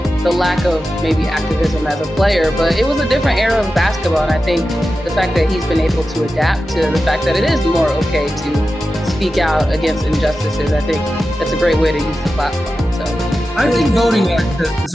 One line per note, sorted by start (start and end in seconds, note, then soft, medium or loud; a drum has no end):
0.00 2.13 C4 medium
0.05 0.15 G#1 loud
0.05 2.15 D#3 medium
0.05 4.26 G#3 medium
0.05 0.42 G#3 medium
0.05 0.42 C4 medium
0.05 0.42 D#4 loud
0.05 0.42 D#4 medium
0.05 4.26 C5 medium
0.05 0.42 C5 medium
0.05 kick loud
0.05 closed hi-hat medium
0.18 closed hi-hat medium
0.31 0.42 G#1 medium
0.31 closed hi-hat loud
0.44 0.55 G#1 medium
0.44 0.60 G#3 medium
0.44 0.60 C4 medium
0.44 0.60 D#4 medium
0.44 0.82 D#4 medium
0.44 0.60 C5 medium
0.44 snare soft
0.44 closed hi-hat medium
0.58 0.69 G#1 loud
0.58 kick loud
0.58 snare loud
0.58 closed hi-hat medium
0.71 closed hi-hat medium
0.84 0.95 G#1 medium
0.84 2.14 G#3 medium
0.84 2.14 C4 medium
0.84 2.14 D#4 medium
0.84 1.09 F4 medium
0.84 2.14 C5 medium
0.84 closed hi-hat medium
0.98 1.09 G#1 medium
0.98 closed hi-hat soft
1.11 1.22 G#1 loud
1.11 1.87 G4 medium
1.11 kick loud
1.11 closed hi-hat medium
1.24 closed hi-hat medium
1.37 1.48 G#1 medium
1.37 closed hi-hat loud
1.51 1.61 G#1 medium
1.51 kick medium
1.51 closed hi-hat soft
1.64 1.75 G#1 loud
1.64 kick loud
1.64 snare loud
1.64 closed hi-hat medium
1.78 closed hi-hat medium
1.90 2.01 G#2 medium
1.90 closed hi-hat loud
2.04 2.15 G#1 medium
2.04 closed hi-hat medium
2.17 2.28 F1 loud
2.17 6.38 F3 medium
2.17 2.54 G#3 medium
2.17 2.54 C4 medium
2.17 4.27 C4 medium
2.17 2.54 F4 medium
2.17 2.54 C5 medium
2.17 kick loud
2.17 closed hi-hat medium
2.30 closed hi-hat medium
2.44 2.54 F1 medium
2.44 2.69 G4 loud
2.44 closed hi-hat medium
2.57 2.68 F1 medium
2.57 2.73 G#3 medium
2.57 2.73 C4 medium
2.57 2.73 F4 medium
2.57 2.73 C5 loud
2.57 closed hi-hat soft
2.70 2.81 F1 loud
2.70 3.24 C5 loud
2.70 kick loud
2.70 snare loud
2.70 closed hi-hat medium
2.83 closed hi-hat medium
2.97 3.07 F1 medium
2.97 4.26 G#3 medium
2.97 4.26 C4 medium
2.97 4.26 F4 medium
2.97 4.27 C5 medium
2.97 closed hi-hat medium
3.10 3.21 F1 medium
3.10 closed hi-hat medium
3.23 3.34 F1 loud
3.23 3.50 A#4 loud
3.23 kick loud
3.23 closed hi-hat medium
3.36 closed hi-hat medium
3.50 3.61 F1 loud
3.50 3.77 G#4 loud
3.50 closed hi-hat loud
3.63 3.74 F1 medium
3.63 closed hi-hat medium
3.76 3.87 F1 loud
3.76 4.02 G4 loud
3.76 kick loud
3.76 snare loud
3.76 closed hi-hat medium
3.90 closed hi-hat medium
4.03 4.14 F2 medium
4.03 4.30 F4 medium
4.03 closed hi-hat loud
4.16 4.27 F1 medium
4.16 closed hi-hat medium
4.30 4.40 A#1 loud
4.30 6.40 D3 medium
4.30 4.66 F3 medium
4.30 4.66 A#3 medium
4.30 6.40 A#3 medium
4.30 4.66 D4 medium
4.30 4.69 D4 loud
4.30 6.40 F4 medium
4.30 4.66 A#4 medium
4.30 kick loud
4.30 closed hi-hat medium
4.43 closed hi-hat medium
4.56 4.67 A#1 medium
4.56 closed hi-hat loud
4.69 4.80 A#1 medium
4.69 4.85 F3 medium
4.69 4.85 A#3 medium
4.69 4.85 D4 medium
4.69 5.07 D4 loud
4.69 4.85 A#4 loud
4.69 snare soft
4.69 closed hi-hat medium
4.82 4.93 A#1 loud
4.82 kick loud
4.82 snare loud
4.82 closed hi-hat medium
4.96 closed hi-hat medium
5.09 5.20 A#1 medium
5.09 6.39 F3 medium
5.09 6.39 A#3 medium
5.09 6.39 D4 medium
5.09 5.34 F4 medium
5.09 6.39 A#4 medium
5.09 closed hi-hat medium
5.22 5.33 A#1 medium
5.22 closed hi-hat medium
5.36 5.46 A#1 loud
5.36 6.16 G4 medium
5.36 kick loud
5.36 closed hi-hat medium
5.49 closed hi-hat medium
5.62 5.73 A#1 medium
5.62 closed hi-hat medium
5.75 5.86 A#1 medium
5.75 kick medium
5.75 closed hi-hat medium
5.89 6.00 A#1 loud
5.89 kick loud
5.89 snare loud
5.89 closed hi-hat medium
6.02 closed hi-hat medium
6.15 6.26 A#2 medium
6.15 closed hi-hat medium
6.28 6.39 A#1 medium
6.28 closed hi-hat medium
6.42 6.53 C2 loud
6.42 10.63 D#3 medium
6.42 6.79 G3 medium
6.42 8.53 G3 medium
6.42 6.79 C4 medium
6.42 12.76 C4 medium
6.42 6.79 D#4 medium
6.42 8.53 G4 medium
6.42 6.79 C5 medium
6.42 kick loud
6.42 closed hi-hat medium
6.55 closed hi-hat medium
6.68 6.79 C2 medium
6.68 6.93 A#4 loud
6.68 closed hi-hat medium
6.82 6.93 C2 medium
6.82 6.97 G3 medium
6.82 6.97 C4 medium
6.82 6.97 D#4 medium
6.82 6.97 C5 loud
6.82 closed hi-hat soft
6.95 7.06 C2 loud
6.95 7.47 C5 loud
6.95 kick loud
6.95 snare loud
6.95 closed hi-hat medium
7.08 closed hi-hat medium
7.22 7.32 C2 medium
7.22 8.51 G3 medium
7.22 8.51 C4 medium
7.22 8.51 D#4 medium
7.22 8.51 C5 medium
7.22 closed hi-hat medium
7.35 7.46 C2 medium
7.35 closed hi-hat soft
7.48 7.59 C2 loud
7.48 7.97 C5 loud
7.48 kick loud
7.48 closed hi-hat medium
7.61 closed hi-hat medium
7.75 7.85 C2 loud
7.75 closed hi-hat loud
7.88 7.99 C2 medium
7.88 closed hi-hat medium
8.01 8.12 C2 medium
8.01 8.26 C5 loud
8.01 kick loud
8.01 snare loud
8.01 closed hi-hat medium
8.15 closed hi-hat medium
8.28 8.38 G1 medium
8.28 9.34 G#4 medium
8.28 closed hi-hat loud
8.41 8.52 C2 medium
8.41 closed hi-hat soft
8.54 8.65 G#1 loud
8.54 8.91 G#3 medium
8.54 12.75 G#3 medium
8.54 8.91 C4 medium
8.54 8.91 D#4 medium
8.54 8.91 C5 medium
8.54 12.75 C5 medium
8.54 kick loud
8.54 closed hi-hat medium
8.68 closed hi-hat soft
8.81 8.92 G#1 medium
8.81 closed hi-hat medium
8.94 9.05 G#1 medium
8.94 9.10 G#3 medium
8.94 9.10 C4 medium
8.94 9.10 D#4 medium
8.94 9.10 C5 loud
8.94 snare soft
8.94 closed hi-hat medium
9.07 9.18 G#1 loud
9.07 kick loud
9.07 snare loud
9.07 closed hi-hat medium
9.21 closed hi-hat medium
9.34 9.45 G#1 medium
9.34 10.64 G#3 medium
9.34 10.64 C4 medium
9.34 10.64 D#4 medium
9.34 10.64 C5 medium
9.34 closed hi-hat medium
9.47 9.58 G#1 medium
9.47 closed hi-hat medium
9.60 9.71 G#1 loud
9.60 kick loud
9.60 closed hi-hat medium
9.74 closed hi-hat medium
9.87 9.98 G#1 loud
9.87 closed hi-hat medium
10.00 10.11 G#1 medium
10.00 kick medium
10.00 closed hi-hat soft
10.13 10.24 G#1 medium
10.13 kick loud
10.13 snare loud
10.13 closed hi-hat medium
10.27 closed hi-hat medium
10.40 10.51 G#2 medium
10.40 closed hi-hat medium
10.53 10.64 G#1 medium
10.53 closed hi-hat medium
10.67 10.77 F1 loud
10.67 14.86 F3 medium
10.67 11.03 G#3 medium
10.67 11.03 C4 medium
10.67 11.03 F4 medium
10.67 11.03 C5 medium
10.67 kick loud
10.67 closed hi-hat medium
10.80 closed hi-hat medium
10.93 11.04 F1 medium
10.93 11.18 G#4 loud
10.93 closed hi-hat loud
11.06 11.17 F1 medium
11.06 11.22 G#3 medium
11.06 11.22 C4 medium
11.06 11.22 F4 medium
11.06 11.22 C5 loud
11.06 closed hi-hat medium
11.20 11.30 F1 loud
11.20 11.73 C5 loud
11.20 kick loud
11.20 snare loud
11.20 closed hi-hat medium
11.33 closed hi-hat medium
11.46 11.57 F1 medium
11.46 12.76 G#3 medium
11.46 12.76 C4 medium
11.46 12.76 F4 medium
11.46 12.76 C5 medium
11.46 closed hi-hat medium
11.59 11.70 F1 medium
11.59 closed hi-hat medium
11.72 11.84 F1 loud
11.72 11.99 A#4 loud
11.72 kick loud
11.72 closed hi-hat medium
11.86 closed hi-hat medium
11.99 12.10 F1 loud
11.99 12.26 G#4 medium
11.99 closed hi-hat medium
12.13 12.23 F1 medium
12.13 closed hi-hat soft
12.25 12.37 F1 loud
12.25 12.79 G4 loud
12.25 kick loud
12.25 snare loud
12.25 closed hi-hat medium
12.40 closed hi-hat medium
12.52 12.63 F2 medium
12.52 closed hi-hat loud
12.66 12.77 F1 medium
12.66 closed hi-hat medium
12.79 12.90 A#1 loud
12.79 14.86 D3 medium
12.79 13.16 F3 medium
12.79 13.16 A#3 medium
12.79 14.86 A#3 medium
12.79 13.16 D4 medium
12.79 14.65 F4 loud
12.79 14.86 F4 medium
12.79 13.16 A#4 medium
12.79 kick loud
12.79 closed hi-hat medium
12.92 closed hi-hat medium
13.06 13.16 A#1 medium
13.06 closed hi-hat loud
13.19 13.30 A#1 medium
13.19 13.35 F3 medium
13.19 13.35 A#3 medium
13.19 13.35 D4 medium
13.19 13.35 A#4 loud
13.19 snare soft
13.19 closed hi-hat medium
13.32 13.43 A#1 loud
13.32 kick loud
13.32 snare loud
13.32 closed hi-hat medium
13.45 closed hi-hat medium
13.59 13.69 A#1 medium
13.59 14.09 F3 medium
13.59 14.09 A#3 medium
13.59 14.09 D4 medium
13.59 14.09 A#4 medium
13.59 closed hi-hat medium
13.72 13.83 A#1 medium
13.72 closed hi-hat medium
13.85 13.96 A#1 loud
13.85 kick loud
13.85 closed hi-hat medium
13.98 closed hi-hat medium
14.11 14.23 A#2 loud
14.11 14.22 F3 loud
14.11 14.22 A#3 medium
14.11 14.22 D4 medium
14.11 14.22 G#4 loud
14.11 closed hi-hat loud
14.25 14.36 A#1 medium
14.25 14.50 F3 medium
14.25 14.50 A#3 medium
14.25 14.50 D4 medium
14.25 14.50 C5 loud
14.25 kick medium
14.25 closed hi-hat medium
14.38 14.49 A#2 loud
14.38 kick loud
14.38 snare loud
14.38 closed hi-hat medium
14.38 high tom medium
14.51 closed hi-hat medium
14.51 high tom medium
14.65 14.76 G#1 medium
14.65 14.86 G4 medium
14.65 14.86 A#4 loud
14.65 closed hi-hat loud
14.78 14.86 F2 medium
14.78 closed hi-hat medium
14.78 mid tom medium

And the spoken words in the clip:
the lack of maybe activism as a player, but it was a different era of basketball, and I think the fact that he's been able to adapt to the fact that it is more okay to speak out against injustices, I think that's a great way to use the platform. So I think voting access is